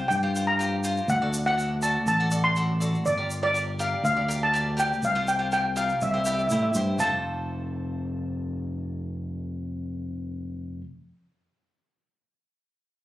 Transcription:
0.08 G2 G5, shaker
0.23 F4 G4 C5
0.35 F4 G4 C5, shaker
0.47 A#5
0.59 F4 G4 C5, shaker
0.84 F4 G4 C5, shaker
0.97 shaker
1.08 D2 F#5, shaker
1.22 F#4 A4 D5
1.34 shaker
1.46 F#4 A4 D5 F#5
1.57 F#4 A4 D5, shaker
1.82 F#4 A4 D5 A5, shaker
2.06 A1 A5, shaker
2.20 F#4 A4 D5
2.31 F#4 A4 D5, shaker
2.44 C6
2.56 F#4 A4 D5, shaker
2.80 F#4 A4 D5, shaker
2.94 shaker
3.06 G1 D5, shaker
3.17 G4 A#4 D5
3.31 shaker
3.43 G4 A#4 D5
3.54 G4 A#4 D5, shaker
3.79 G4 A#4 D5 F5, shaker
4.03 D2 F5, shaker
4.16 G4 A#4 D5
4.28 G4 A#4 D5, shaker
4.43 A5
4.53 G4 A#4 D5, shaker
4.77 G4 A#4 D5 G5, shaker
4.93 shaker
5.03 C2 F5, shaker
5.15 F4 G4 C5
5.28 G5, shaker
5.39 F4 G4 C5
5.52 F4 G4 A#4 G5, shaker
5.76 F4 G4 A#4 F5, shaker
5.89 shaker
6.01 C2 E5, shaker
6.11 E4 G4 C5 E5
6.18 E5
6.25 E4 G4 D5 E5, shaker
6.32 E5
6.39 E5, shaker
6.47 A2 E4 E5, shaker
6.52 G4 C5
6.56 E5
6.63 E5
6.74 G2 E4 G4 C5, shaker
6.98 F1 F4 A4 A5, shaker
7.03 C5

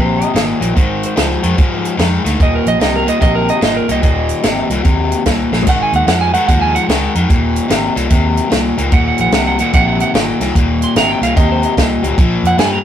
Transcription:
Already playing: A#1 D#2 C3 C5
0.21 D#5, closed hi-hat
0.34 G#1 D#2 A#2, snare, closed hi-hat
0.60 A#1 D#2 A#2, closed hi-hat
0.76 G#1 G#2 D#3 C5, kick, closed hi-hat
1.03 C5, closed hi-hat
1.16 C#2 G#2 F3, snare, closed hi-hat
1.43 F2 G#2 D#3, closed hi-hat
1.57 G#2 F3, kick, closed hi-hat
1.85 closed hi-hat
1.97 F2 G#2 D#3, snare, closed hi-hat
2.24 D2 G#2 D#3, snare, closed hi-hat
2.40 D#1 D#2 A#2 D#5, kick, closed hi-hat
2.55 A#4
2.66 A#1 D#5, closed hi-hat
2.80 C2 D#2 C3 D#5, snare, closed hi-hat
2.96 A#4
3.06 D#2 A#2 D#5, closed hi-hat
3.20 A#1 D#2 C3 D#5, kick, closed hi-hat
3.35 A#4
3.49 D#5, closed hi-hat
3.61 G#1 D#2 A#2 D#5, snare, closed hi-hat
3.77 A#4
3.88 C2 D#2 A#2 D#5, closed hi-hat
4.02 D#1 D#2 A#2 D#5, kick, closed hi-hat
4.29 closed hi-hat
4.43 G#1 D#2 C3, snare, closed hi-hat
4.70 C2 D#2 A#2, closed hi-hat
4.84 D#2 C3, kick, closed hi-hat
5.12 closed hi-hat
5.26 C2 D#2 A#2, kick, snare, closed hi-hat
5.51 A#1 D#2 A#2, snare
5.62 floor tom
5.67 G#1 G#2 D#3 F#5, kick, closed hi-hat, splash
5.82 G#5
5.92 D#2 F#5, closed hi-hat
6.07 F2 G#2 F3 F#5, snare, closed hi-hat
6.21 G#5
6.34 G#2 D#3 F#5, closed hi-hat
6.48 D#2 G#2 F3 F#5, kick, closed hi-hat
6.61 G#5
6.75 F#5, closed hi-hat
6.88 C#2 G#2 D#3 F#5, snare, closed hi-hat
7.15 F2 G#2 D#3, closed hi-hat
7.29 D#1 D#2 A#2, kick, closed hi-hat
7.56 closed hi-hat
7.68 G#1 D#2 C3, snare, closed hi-hat
7.95 C2 D#2 A#2, closed hi-hat
8.09 D#2 C3, kick, closed hi-hat
8.37 closed hi-hat
8.50 C2 D#2 A#2, snare, closed hi-hat
8.77 C#2 D#2 A#2, closed hi-hat
8.92 D#1 D#2 A#2 F#5, kick, closed hi-hat
9.08 F#5
9.18 A#1 F#5, closed hi-hat
9.32 C2 D#2 C3 F#5, snare, closed hi-hat
9.47 F#5
9.59 D#2 A#2 F#5, closed hi-hat
9.73 A#1 D#2 C3 F#5, kick, closed hi-hat
9.88 F#5
10.00 F#5, closed hi-hat
10.14 G#1 D#2 A#2 G5, snare, closed hi-hat
10.40 C2 D#2 A#2, snare, closed hi-hat
10.55 D#1 D#2 A#2, kick, closed hi-hat
10.82 C6, closed hi-hat
10.95 G#1 D#2 C3 A#5, snare, closed hi-hat
11.10 G5
11.21 C2 D#2 A#2 F5, closed hi-hat
11.35 D#2 C3 D#5, kick, closed hi-hat
11.52 C5
11.63 D#5, closed hi-hat
11.77 C2 D#2 A#2, kick, snare, closed hi-hat
12.02 C#2 D#2 A#2, closed hi-hat
12.18 A#1 A#2 F3, kick, closed hi-hat
12.43 F2, closed hi-hat
12.47 F#5
12.58 G2 A#2 G3 G#5, snare, closed hi-hat
12.73 A#5

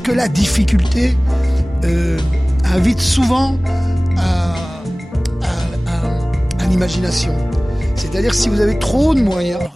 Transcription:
Already playing: F3 A#3 F4 G4 A4 D5 E5
0.10 high bongo, high conga, low conga, cabasa, claves
0.25 cabasa
0.37 C2 D3 C4 E4 G4, kick, cabasa
0.42 A#4 D5
0.56 claves
0.69 kick, high bongo, cabasa
0.84 snare, high conga, cabasa
0.99 C2, cabasa, claves
1.26 C4 E4 G4, cabasa
1.31 A#4 E5
1.44 cabasa, claves
1.59 kick, low conga, cabasa
1.75 high conga
1.89 kick, cabasa, claves
2.04 cabasa
2.18 C2, snare, cabasa
2.33 high bongo, claves
2.48 high bongo, low conga, cabasa
2.64 cabasa
2.75 F1 C4 E4 F4, kick, cabasa, claves
2.79 A3 A4 E5
3.07 kick, high bongo, cabasa
3.22 snare, cabasa, claves
3.37 F1, cabasa
3.64 C4 F4 E5, cabasa, claves
3.68 A4 F5
3.82 cabasa
3.97 low conga, cabasa
4.11 high conga, claves
4.26 kick, high bongo, cabasa
4.41 high conga, cabasa
4.55 snare, cabasa, claves
4.85 high bongo, high conga, low conga, cabasa
4.99 cabasa, claves
5.12 A#1 D3 A#3 D4 F4 A4, kick, cabasa
5.16 A4 D5
5.44 kick, high bongo, cabasa, claves
5.59 snare, high conga, cabasa
5.74 A#1, cabasa
5.88 claves
6.02 A#3 D4 F4 A4 F5, cabasa
6.20 cabasa
6.33 kick, low conga, cabasa, claves
6.49 high conga
6.62 A#3 D4 F4 A4 G5, kick, cabasa
6.78 cabasa, claves
6.93 A#1, snare, cabasa
7.07 A#3 D4 F4 A4 D5, high bongo
7.21 A#3 D4 F4 A4 F5, high bongo, low conga, cabasa, claves
7.38 cabasa
7.49 G1 F3 A#3 F4 G4, kick, cabasa
7.53 A4 D5
7.81 kick, high bongo, cabasa, claves
7.97 snare, cabasa
8.11 G1 F4, cabasa
8.27 claves
8.39 A#3 F4 G4, cabasa
8.43 A4 E5
8.57 cabasa
8.71 D5, low conga, cabasa, claves
8.87 high conga
9.01 kick, high bongo, cabasa
9.16 high conga, cabasa, claves
9.31 C5, snare, cabasa
9.60 high bongo, high conga, low conga, cabasa, claves

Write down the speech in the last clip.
que la difficulté euh, invite souvent à l'imagination. C'est-à-dire si vous avez trop de moyens, alors